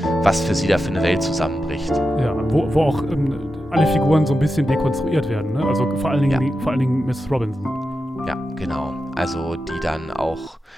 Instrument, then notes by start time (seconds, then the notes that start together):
grand piano
0.03 E2 A4 C#5 A5
0.50 C#3
0.95 E3 E4 C#5 E5
1.88 D2 F4 A4 D5 F5
2.33 A2
2.81 D3
3.75 G2 G4 C5 D5 G5
4.20 D3
4.67 C4 A4 C5 A5
5.61 G2 B4 D5 B5
6.11 D3
6.62 B3
7.65 C3 E5 C6
8.15 G3 F5 D6
8.65 C4
8.70 E5 C6
9.16 E4 G5 E6
9.67 G4 C6 G6
10.19 E4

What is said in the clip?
was für sie da für eine Welt zusammenbricht. Ja, wo, wo auch ähm, alle Figuren so ein bisschen dekonstruiert werden, ne? Also vor allen Dingen, Ja. vor allen Dingen Miss Robinson. Ja, genau. Also die dann auch,